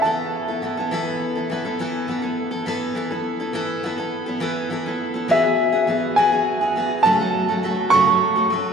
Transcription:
X:1
M:6/8
L:1/16
Q:3/8=69
K:Emix
V:1 name="Upright piano"
a8 z4 | z12 | z12 | e6 g6 |
a4 z2 c'4 z2 |]
V:2 name="Steel-string acoustic guitar"
[E,B,EA]3 [B,EA] [E,B,EA] [B,EA] [E,B,EA]3 [B,EA] [E,B,EA] [B,EA] | [E,B,EA]2 [E,B,EA] [B,EA]2 [B,EA] [E,B,EA]2 [E,B,EA] [B,EA]2 [B,EA] | [E,B,EA]2 [E,B,EA] [B,EA]2 [B,EA] [E,B,EA]2 [E,B,EA] [B,EA]2 [B,EA] | [E,B,FG] [B,FG]2 [B,FG] [E,B,FG]2 [E,B,FG] [B,FG]2 [B,FG] [E,B,FG]2 |
[F,,C,F,A,FA] [F,A,FA]2 [F,A,FA] [F,A,FA]2 [F,,C,F,A,FA] [F,A,FA]2 [F,A,FA] [F,A,FA]2 |]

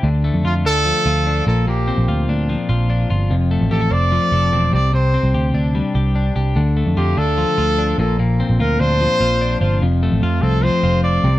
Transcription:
X:1
M:4/4
L:1/16
Q:1/4=147
K:F
V:1 name="Trumpet"
z4 F2 A8 A2 | G6 z8 z2 | z4 A2 d8 d2 | c6 z8 z2 |
z4 G2 A8 A2 | z4 B2 c8 c2 | z4 F2 A2 c4 d4 |]
V:2 name="Clean electric guitar"
D,2 A,2 F2 D2 F,2 F2 D2 B,,2 | B,,2 C2 F2 D2 F,2 F2 D2 F2 | F,,2 A,2 G A C2 F,2 A2 C2 C,2 | C,2 C2 G2 D2 G,2 G2 D2 G2 |
D,2 A,2 F2 D2 F,2 F2 D2 B,,2 | B,,2 C2 F2 D2 F,2 F2 D2 F2 | F,,2 A,2 F2 C2 F,2 F2 C2 C,2 |]
V:3 name="Picked electric bass" clef=bass
D,,3 F,, F,,2 D,,3 z D,,4 B,,,2- | B,,,3 B,,, D,,2 D,,3 z B,,,4 G,,,2 | F,,,3 A,,, A,,,2 F,,,3 z F,,,2 E,,,2 C,,2- | C,,3 C,, D,,2 D,,3 z C,,4 C,,2 |
D,,3 F,, F,,2 D,,3 z D,,4 B,,,2- | B,,,3 B,,, D,,2 D,,3 z B,,,4 G,,,2 | F,,,3 A,,, F,,2 C,,3 z F,,,4 C,,2 |]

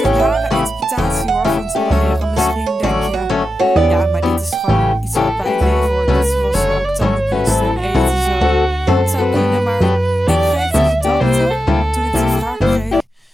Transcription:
X:1
M:4/4
L:1/16
Q:"Swing" 1/4=129
K:D
V:1 name="Steel-string acoustic guitar"
(3c2 e2 g2 b2 a2 g2 f2 e2 d2 | c2 E2 A2 c2 d2 F2 A2 c2 | d6 g4 z6 | z16 |
z6 G2 F4 =c3 z | z16 | z16 |]
V:2 name="Violin"
z16 | z16 | z12 A2 B2- | B8 c2 d2 c2 B2 |
A2 F8- F2 A2 B2- | B8 d2 f2 e2 d2 | =c2 A8- A2 c2 d2 |]
V:3 name="Steel-string acoustic guitar"
[C,E,A,CG]2 z2 [C,E,A,CG]2 z2 [C,E,A,CG]2 z2 [C,E,A,CG]2 [A,CG]2 | [D,F,A,CF]2 z2 [D,F,A,CF]2 z2 [D,F,A,CF]2 z2 [D,F,A,CF]2 [A,CF]2 | [E,B,DG]2 z2 [E,B,DG]2 z2 [C,E,A,CG]2 z2 [C,E,A,CG]2 [A,CG]2 | [D,F,A,CF]2 z2 [D,F,A,CF]2 z2 [D,F,A,CF]2 z2 [D,F,A,CF]2 [A,CF]2 |
[E,G,=CEA]2 z2 [E,G,CEA]2 z2 [D,A,CFA]2 z2 [D,A,CFA]2 [CFA]2 | [D,F,B,DG]2 z2 [D,F,B,DG]2 z2 [D,F,B,DG]2 z2 [D,F,B,DG]2 [B,DG]2 | [=C,G,_B,EG]2 z2 [C,G,B,EG]2 z2 [C,G,B,EG]2 z2 [C,G,B,EG]2 [B,EG]2 |]
V:4 name="Analog synth bass" clef=bass
A,,,8 E,,,8 | D,,8 A,,,8 | E,,8 A,,,8 | D,,4 C,,4 F,,,4 ^G,,,4 |
A,,,4 =C,,4 D,,4 F,,4 | G,,4 F,,4 E,,4 D,,4 | =C,,4 D,,4 C,,2 z2 G,,,4 |]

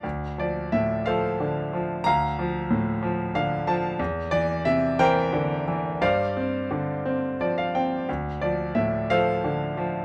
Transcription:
X:1
M:6/8
L:1/16
Q:3/8=59
K:Dm
V:1 name="Grand piano"
z2 d2 e2 [Acf]6 | [fb]8 f2 a2 | z2 d2 e2 [Bcg]6 | [cdf]8 d f g2 |
z2 d2 e2 [Acf]6 |]
V:2 name="Grand piano" clef=bass
D,,2 F,2 A,,2 F,2 D,2 F,2 | D,,2 F,2 A,,2 F,2 D,2 F,2 | E,,2 E,2 C,2 E,2 D,2 E,2 | G,,2 C2 D,2 C2 F,2 C2 |
D,,2 F,2 A,,2 F,2 D,2 F,2 |]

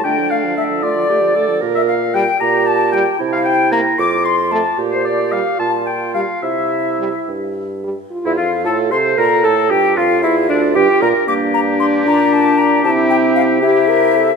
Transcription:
X:1
M:6/8
L:1/16
Q:3/8=76
K:Dm
V:1 name="Flute"
g2 f2 e2 d6 | [K:F] z e f2 g2 b2 a2 g2 | z f g2 b2 d'2 c'2 a2 | z c d2 f2 a2 g2 f2 |
e6 z6 | z e f2 a2 c'2 b2 a2 | g2 f2 e2 d2 g2 b2 | d'2 b2 c'2 b2 a2 b2 |
a2 g2 f2 e6 |]
V:2 name="Oboe"
g2 f2 e2 d6 | [K:F] z e f2 g2 b2 a2 g2 | z f g2 b2 d'2 c'2 a2 | z c d2 f2 a2 g2 f2 |
e6 z6 | z E F2 A2 c2 B2 A2 | G2 F2 E2 D2 G2 B2 | G12- |
G12 |]
V:3 name="Clarinet"
D6 F2 G2 A2 | [K:F] B4 z2 G6 | E6 F6 | G6 F6 |
E8- E z3 | z E F2 A2 c2 B2 A2 | G2 F2 E2 D2 G2 B2 | B,6 D6 |
C6 E6 |]
V:4 name="French horn"
A, F, A, F, A, F, A, F, A, F, A, F, | [K:F] z4 G, z4 z G, z | z4 B, z4 z A, z | z4 G, z4 z G, z |
z4 G, z4 z G, z | F6 A6 | F12 | D12 |
E6 G2 B2 A2 |]
V:5 name="Bassoon" clef=bass
D,12 | [K:F] B,,6 B,,6 | C,6 F,,6 | B,,6 B,,6 |
C,6 G,,6 | z E,, F,,2 A,,2 C,2 B,,2 A,,2 | G,,2 F,,2 E,,2 D,,2 G,,2 B,,2 | G,,6 B,,6 |
C,12 |]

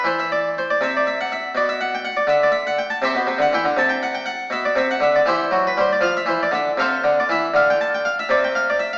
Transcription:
X:1
M:12/8
L:1/16
Q:3/8=80
K:Clyd
V:1 name="Harpsichord"
c e d2 c d e d e f e2 d e f g f d e d e f g a | [Gce]3 f g2 a g f g f2 e d e f e d [EGc]3 B c d | [K:C] f e c d e2 [Acf]3 d e2 f g a g f e d g f d e f |]
V:2 name="Harpsichord" clef=bass
E,6 C,6 B,,6 D,6 | C, B,, C, D, E, D, C,6 B,,2 C,2 D,2 E,2 F,2 G,2 | [K:C] F,2 E,2 D,2 C,2 D,2 E,2 D,6 C,6 |]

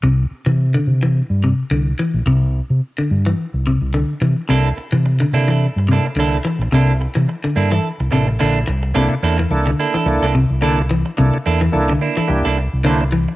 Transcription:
X:1
M:4/4
L:1/16
Q:"Swing 16ths" 1/4=108
K:Cmix
V:1 name="Clean electric guitar"
z16 | z16 | [B,DEA] z4 z [B,DEA] [DEA] z2 [B,DEA] z [B,DEA] z3 | [B,DEA] z4 z [B,DEA] [EA] z2 [B,DEA] z [B,DEA] z3 |
[B,DEA] z [B,DEA] z3 [B,DEA] [DEA] z [B,DEA] z2 [B,DEA] z3 | z2 [B,DEA] z3 [B,DE] [DEA] z [B,DEA] z2 [B,DEA] z3 |]
V:2 name="Tonewheel organ"
z16 | z16 | z16 | z16 |
[B,DEA]2 z2 [B,DEA]2 z2 [B,DEA]2 z2 [B,DEA]2 z2 | [B,DEA]2 z2 [B,DEA]2 z2 [B,DEG]2 z2 [B,DEc]2 z2 |]
V:3 name="Clean electric guitar" clef=bass
C,2 z E,2 D,2 E,2 z C,2 D,2 E,2 | C,2 z3 D,2 E,2 z C,2 D,2 E,2 | C,2 z E,2 D,2 E,2 z C,2 D,2 E,2 | C,2 z E,2 D,2 E,2 z C,2 D,2 z2 |
C,2 z E,2 D,2 E,2 z C,2 D,2 E,2 | C,2 z E,2 D,2 E,2 z3 D,2 E,2 |]
V:4 name="Fingered electric bass" clef=bass
C,,2 z C,3 C,3 G,,2 z C,,2 z B,,, | C,,3 C, z2 G,,2 z C,,2 C,,2 z C, z | C,,2 z C,3 C,3 G,,2 z C,,2 z B,,, | C,,3 C, z2 G,,2 z C,, A,,,2 B,,,2 C,,2 |
C,, z E,,2 C,,2 z2 C,, C,,2 C,,4- C,, | C,, z E,,2 C,,2 z2 C,, C,,2 C,,4- C,, |]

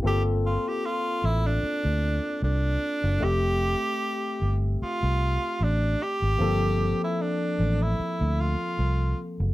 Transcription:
X:1
M:4/4
L:1/16
Q:"Swing 16ths" 1/4=76
K:Gdor
V:1 name="Tenor saxophone"
G2 F G F2 E D4- D D4 | G6- G z F4 D2 G2- | G3 E D3 E3 F4 z2 |]
V:2 name="Tine electric piano"
[B,CFA]16 | [A,CGe]16 | [F,B,CA]16 |]
V:3 name="Fingered electric bass" clef=bass
G,,,3 z3 A,,,2 z D,,2 z C,,2 z ^F,,, | F,,,3 z3 G,,,2 z C,,2 z A,,,2 z _A,,, | G,,,3 z3 A,,,2 z D,,2 z C,,2 z ^F,,, |]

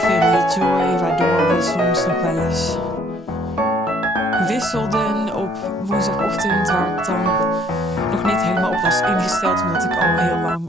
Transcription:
X:1
M:4/4
L:1/8
Q:"Swing" 1/4=204
K:A
V:1 name="Grand piano"
[Ae] [Af] [cg] [ca] [Bg] [Af]2 [G^e] | [C^A] [DB] [Ec] [Ge] [F^d] [Ec] [Fd] [Ec] | [EB]6 z2 | [cac']2 [ee'] [gg'] [=g=g'] [ff']2 [ee']- |
[ee'] [dad']6 z | [cac']2 [ee'] [aa'] [gg'] [fd'f']2 [ec'e']- | [ec'e'] [cac']6 z | [K:Bmix] [ec'e']2 [ff'] [aa'] [gg'] [fd'f']2 [ee'] |
[dbd']2 [ff'] [aa'] [gg'] [ff']2 [ee'] |]
V:2 name="Grand piano" clef=bass
A,,2 [E,CE]2 C,2 [^E,B,C]2 | F,,2 [E,^A,C]2 B,,2 [F,=A,B,]2 | [E,,,E,,]2 [B,,,,B,,,]2 [E,G,B,]2 [E,,,E,,]2 | [A,,C]2 [E,A,C]2 [A,,C]2 [E,C]2 |
[D,,F,]2 [F,A,C]2 A,,2 [F,A,C]2 | C,,2 [E,A,C]2 [E,,G,]2 [E,G,D]2 | [A,,C]2 [E,A,C]2 E,,2 [_B,,,_B,,]2 | [K:Bmix] A,,2 [F,A,C]2 [B,,D]2 [F,A,D]2 |
F,,2 [A,B,F]2 [E,,G,]2 [G,B,G]2 |]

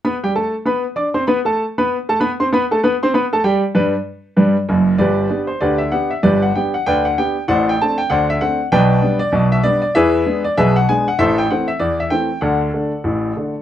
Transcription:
X:1
M:2/4
L:1/16
Q:"Swing 16ths" 1/4=97
K:G
V:1 name="Grand piano"
[B,Bb] [G,Gg] [A,Aa]2 [B,Bb]2 [Ddd'] [Ccc'] | [B,Bb] [A,Aa]2 [B,Bb]2 [A,Aa] [B,Bb] [Ccc'] | [B,Bb] [A,Aa] [B,Bb] [Ccc'] [B,Bb] [A,Aa] [G,Gg]2 | [G,,G,DB]2 z2 [G,,G,DB]2 z2 |
[GBd]3 c [GBd] e f e | [GBd] f g f [Bdg] f g2 | [cdf] g a g [cdf] e f2 | [Bdg]3 d2 e d d |
[^GBe]3 d [GBe] f ^g f | [Ace] g f e d e g2 | [Adf]8 |]
V:2 name="Grand piano" clef=bass
z8 | z8 | z8 | z6 [F,,,F,,]2 |
[G,,,G,,]2 [B,DG]2 [D,,D,]2 [B,DG]2 | [G,,,G,,]2 [B,DG]2 [D,,D,]2 [B,DG]2 | [A,,,A,,]2 [A,CD]2 [D,,D,]2 [A,CD]2 | [B,,,B,,]2 [G,B,D]2 [B,,,B,,]2 [G,B,D]2 |
[E,,E,]2 [^G,B,D]2 [B,,,B,,]2 [G,B,D]2 | [A,,,A,,]2 [E,A,C]2 [E,,E,]2 [E,A,C]2 | [D,,D,]2 [D,A,D]2 [A,,,A,,]2 [D,A,D]2 |]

